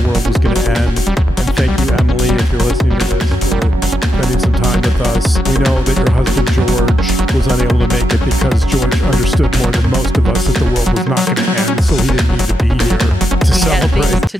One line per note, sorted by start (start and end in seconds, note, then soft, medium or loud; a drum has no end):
0.00 11.77 F#3 medium
0.00 11.77 C#4 medium
0.00 11.78 F#4 medium
0.00 11.78 F#5 medium
0.05 0.11 F#2 medium
0.15 0.21 F#1 loud
0.15 0.18 F#3 medium
0.15 open hi-hat loud
0.25 0.31 F#1 medium
0.25 0.28 C#4 medium
0.25 cross-stick soft
0.25 closed hi-hat medium
0.35 kick loud
0.35 closed hi-hat medium
0.45 0.52 F#1 medium
0.45 0.53 G3 medium
0.45 cross-stick medium
0.56 0.62 F#1 loud
0.56 0.61 F#3 medium
0.56 open hi-hat loud
0.66 0.72 F#1 medium
0.66 cross-stick soft
0.66 closed hi-hat medium
0.76 0.79 F#3 medium
0.76 kick loud
0.76 snare loud
0.76 closed hi-hat medium
0.86 0.93 E1 medium
0.86 0.89 C#4 medium
0.96 1.03 E1 loud
0.96 cross-stick soft
0.96 open hi-hat loud
1.07 1.13 E1 medium
1.07 1.14 G3 medium
1.07 closed hi-hat medium
1.17 1.22 F#3 medium
1.17 kick loud
1.17 cross-stick medium
1.17 closed hi-hat medium
1.27 1.33 F#1 medium
1.37 1.44 F#1 loud
1.37 1.40 F#3 medium
1.37 cross-stick soft
1.37 open hi-hat loud
1.47 1.54 F#1 loud
1.47 1.50 C#4 medium
1.47 closed hi-hat medium
1.58 kick loud
1.58 snare loud
1.58 closed hi-hat medium
1.68 1.74 B1 medium
1.68 1.75 G3 medium
1.68 cross-stick soft
1.78 1.85 B1 loud
1.78 1.83 F#3 medium
1.78 open hi-hat loud
1.88 1.95 B1 loud
1.88 cross-stick medium
1.88 closed hi-hat medium
1.98 2.02 F#3 medium
1.98 kick loud
1.98 closed hi-hat medium
2.09 2.15 F#1 medium
2.09 2.12 C#4 medium
2.09 cross-stick soft
2.19 2.25 F#1 loud
2.19 open hi-hat loud
2.29 2.36 F#1 medium
2.29 2.37 G3 medium
2.29 closed hi-hat medium
2.39 2.44 F#3 medium
2.39 kick loud
2.39 cross-stick soft
2.39 snare loud
2.39 closed hi-hat medium
2.49 2.56 F#1 medium
2.60 2.66 F#1 loud
2.60 2.63 F#3 medium
2.60 cross-stick medium
2.60 open hi-hat loud
2.70 2.76 F#1 medium
2.70 2.73 C#4 medium
2.70 closed hi-hat medium
2.80 kick loud
2.80 cross-stick soft
2.80 closed hi-hat medium
2.90 2.97 F#1 medium
2.90 2.98 G3 medium
3.00 3.07 F#1 loud
3.00 3.06 F#3 medium
3.00 snare medium
3.00 open hi-hat loud
3.11 3.17 F#1 medium
3.11 cross-stick soft
3.11 closed hi-hat medium
3.21 3.24 F#3 medium
3.21 kick loud
3.21 snare loud
3.21 closed hi-hat medium
3.31 3.38 F#2 medium
3.31 3.34 C#4 medium
3.31 cross-stick medium
3.41 3.48 F#1 loud
3.41 open hi-hat loud
3.52 3.58 F#1 loud
3.52 3.59 G3 medium
3.52 cross-stick soft
3.52 closed hi-hat medium
3.62 3.67 F#3 medium
3.62 kick loud
3.62 closed hi-hat medium
3.72 3.78 F#1 medium
3.82 3.89 F#1 loud
3.82 3.85 F#3 medium
3.82 cross-stick soft
3.82 open hi-hat loud
3.92 3.99 F#1 medium
3.92 3.95 C#4 medium
3.92 closed hi-hat medium
4.03 kick loud
4.03 cross-stick medium
4.03 snare loud
4.03 closed hi-hat medium
4.13 4.19 E1 medium
4.13 4.20 G3 medium
4.23 4.29 E1 loud
4.23 4.28 F#3 medium
4.23 open hi-hat loud
4.33 4.40 E1 medium
4.33 closed hi-hat medium
4.43 4.46 F#3 medium
4.43 kick loud
4.43 closed hi-hat medium
4.54 4.60 F#1 medium
4.54 4.57 C#4 medium
4.54 cross-stick soft
4.64 4.70 F#1 loud
4.64 open hi-hat loud
4.74 4.80 F#1 medium
4.74 4.79 F#3 loud
4.74 cross-stick medium
4.74 closed hi-hat medium
4.84 4.92 F#3 medium
4.84 kick loud
4.84 snare loud
4.84 closed hi-hat medium
4.94 5.01 F#1 medium
4.94 cross-stick soft
5.05 5.11 F#1 loud
5.05 5.10 F#3 loud
5.05 open hi-hat loud
5.15 5.21 F#1 medium
5.15 5.18 F#3 loud
5.15 closed hi-hat medium
5.25 kick loud
5.25 closed hi-hat medium
5.35 5.42 F#1 medium
5.35 5.40 F#3 loud
5.35 cross-stick soft
5.45 5.52 F#1 loud
5.45 5.51 F#3 medium
5.45 open hi-hat loud
5.56 5.62 F#1 medium
5.56 cross-stick medium
5.56 closed hi-hat medium
5.66 5.69 F#3 medium
5.66 kick loud
5.66 snare loud
5.66 closed hi-hat medium
5.76 5.82 F#1 medium
5.76 5.79 C#4 medium
5.76 cross-stick soft
5.86 5.93 F#1 loud
5.86 open hi-hat loud
5.96 6.03 F#1 medium
5.96 6.02 F#3 loud
5.96 closed hi-hat medium
6.07 6.12 F#3 medium
6.07 kick loud
6.07 cross-stick soft
6.07 closed hi-hat medium
6.17 6.23 F#1 medium
6.27 6.33 F#1 loud
6.27 6.30 F#3 medium
6.27 cross-stick medium
6.27 snare medium
6.27 open hi-hat loud
6.37 6.44 F#1 medium
6.37 6.40 C#4 medium
6.37 closed hi-hat medium
6.47 kick loud
6.47 cross-stick soft
6.47 snare loud
6.47 closed hi-hat medium
6.58 6.64 F#2 medium
6.58 6.63 F#3 loud
6.68 6.74 F#1 loud
6.68 6.73 F#3 medium
6.68 open hi-hat loud
6.78 6.84 F#1 medium
6.78 cross-stick soft
6.78 closed hi-hat medium
6.88 6.91 F#3 medium
6.88 kick loud
6.88 closed hi-hat medium
6.98 7.05 F#1 medium
6.98 7.02 C#4 medium
6.98 cross-stick medium
7.09 7.15 F#1 loud
7.09 open hi-hat loud
7.19 7.25 F#1 medium
7.19 7.24 F#3 loud
7.19 cross-stick soft
7.19 closed hi-hat medium
7.29 7.34 F#3 medium
7.29 kick loud
7.29 snare loud
7.29 closed hi-hat medium
7.39 7.46 E1 medium
7.49 7.56 E1 loud
7.49 7.53 F#3 medium
7.49 cross-stick soft
7.49 open hi-hat loud
7.60 7.66 E1 medium
7.60 7.63 C#4 medium
7.60 closed hi-hat medium
7.70 kick loud
7.70 cross-stick medium
7.70 closed hi-hat medium
7.80 7.87 F#1 medium
7.80 7.85 F#3 loud
7.90 7.97 F#1 loud
7.90 7.95 F#3 medium
7.90 cross-stick soft
7.90 open hi-hat loud
8.00 8.07 F#1 medium
8.00 closed hi-hat medium
8.11 8.14 F#3 medium
8.11 kick loud
8.11 snare loud
8.11 closed hi-hat medium
8.21 8.27 B1 medium
8.21 8.24 C#4 medium
8.21 cross-stick soft
8.31 8.38 B1 loud
8.31 open hi-hat loud
8.41 8.48 B1 medium
8.41 8.46 F#3 loud
8.41 cross-stick medium
8.41 closed hi-hat medium
8.51 8.57 F#3 medium
8.51 kick loud
8.51 closed hi-hat medium
8.62 8.68 F#1 medium
8.62 cross-stick soft
8.72 8.78 F#1 loud
8.72 8.75 F#3 medium
8.72 open hi-hat loud
8.82 8.89 F#1 medium
8.82 8.85 C#4 medium
8.82 closed hi-hat medium
8.92 kick loud
8.92 cross-stick soft
8.92 snare loud
8.92 closed hi-hat medium
9.03 9.09 F#1 medium
9.03 9.08 F#3 loud
9.13 9.19 F#1 loud
9.13 9.18 F#3 medium
9.13 cross-stick medium
9.13 open hi-hat loud
9.23 9.29 F#1 medium
9.23 closed hi-hat medium
9.33 9.36 F#3 medium
9.33 kick loud
9.33 cross-stick soft
9.33 closed hi-hat medium
9.43 9.50 F#1 medium
9.43 9.46 C#4 medium
9.54 9.60 F#1 loud
9.54 snare medium
9.54 open hi-hat loud
9.64 9.70 F#1 medium
9.64 9.69 F#3 loud
9.64 cross-stick soft
9.64 closed hi-hat medium
9.74 9.79 F#3 medium
9.74 kick loud
9.74 snare loud
9.74 closed hi-hat medium
9.84 9.91 F#2 medium
9.84 cross-stick medium
9.94 10.01 F#1 loud
9.94 9.97 F#3 medium
9.94 open hi-hat loud
10.05 10.11 F#1 medium
10.05 10.08 C#4 medium
10.05 cross-stick soft
10.05 closed hi-hat medium
10.15 kick loud
10.15 closed hi-hat medium
10.25 10.31 F#1 medium
10.25 10.30 F#3 loud
10.35 10.42 F#1 loud
10.35 10.40 F#3 medium
10.35 cross-stick soft
10.35 open hi-hat loud
10.45 10.52 F#1 loud
10.45 open hi-hat medium
10.56 10.59 F#3 medium
10.56 kick loud
10.56 cross-stick medium
10.56 snare loud
10.66 10.72 E1 medium
10.66 10.69 C#4 medium
10.76 10.82 E1 loud
10.76 open hi-hat loud
10.86 10.93 E1 medium
10.86 10.91 F#3 loud
10.86 closed hi-hat medium
10.96 11.02 F#3 medium
10.96 closed hi-hat medium
11.07 cross-stick soft
11.17 11.25 F#3 loud
11.17 open hi-hat loud
11.27 11.32 F#3 medium
11.27 cross-stick medium
11.27 closed hi-hat medium
11.37 snare loud
11.37 closed hi-hat medium
11.47 11.53 F#3 medium
11.47 cross-stick soft
11.58 11.63 G3 medium
11.58 open hi-hat loud
11.68 11.73 C#4 medium
11.68 closed hi-hat medium
11.78 14.27 F#3 medium
11.78 11.83 F#3 medium
11.78 14.27 C#4 medium
11.78 kick loud
11.78 closed hi-hat medium
11.78 crash loud
11.88 11.95 F#1 medium
11.88 cross-stick soft
11.97 12.05 F#1 loud
11.97 12.02 F#3 medium
11.97 14.27 F#4 medium
11.97 open hi-hat loud
12.09 12.15 F#1 medium
12.09 12.12 C#4 medium
12.09 cross-stick medium
12.09 closed hi-hat medium
12.19 kick loud
12.19 snare loud
12.19 closed hi-hat medium
12.29 12.36 F#1 medium
12.29 12.34 F#3 loud
12.29 14.27 F#5 medium
12.29 cross-stick soft
12.39 12.46 F#1 loud
12.39 12.44 F#3 medium
12.39 open hi-hat loud
12.49 12.56 F#1 medium
12.49 closed hi-hat medium
12.60 12.63 F#3 medium
12.60 kick loud
12.60 cross-stick soft
12.60 closed hi-hat medium
12.70 12.76 F#1 medium
12.70 12.73 C#4 medium
12.80 12.87 F#1 loud
12.80 cross-stick medium
12.80 snare medium
12.80 open hi-hat loud
12.90 12.97 F#1 loud
12.90 12.95 F#3 loud
12.90 closed hi-hat medium
13.00 13.06 F#3 medium
13.00 kick loud
13.00 cross-stick soft
13.00 snare loud
13.00 closed hi-hat medium
13.11 13.17 F#2 medium
13.21 13.27 F#1 loud
13.21 13.24 F#3 medium
13.21 open hi-hat loud
13.31 13.38 F#1 medium
13.31 13.34 C#4 medium
13.31 cross-stick soft
13.31 closed hi-hat medium
13.41 kick loud
13.41 closed hi-hat medium
13.51 13.58 F#1 medium
13.51 13.57 F#3 loud
13.51 cross-stick medium
13.62 13.68 F#1 loud
13.62 13.67 F#3 medium
13.62 open hi-hat loud
13.72 13.78 F#1 medium
13.72 cross-stick soft
13.72 open hi-hat medium
13.82 13.85 F#3 medium
13.82 kick loud
13.82 snare loud
13.92 13.99 E1 medium
13.92 13.95 C#4 medium
14.03 14.09 E1 loud
14.03 cross-stick soft
14.03 open hi-hat loud
14.13 14.19 E1 medium
14.13 14.18 F#3 loud
14.13 closed hi-hat medium
14.23 14.27 F#3 medium
14.23 kick loud
14.23 cross-stick medium
14.23 closed hi-hat medium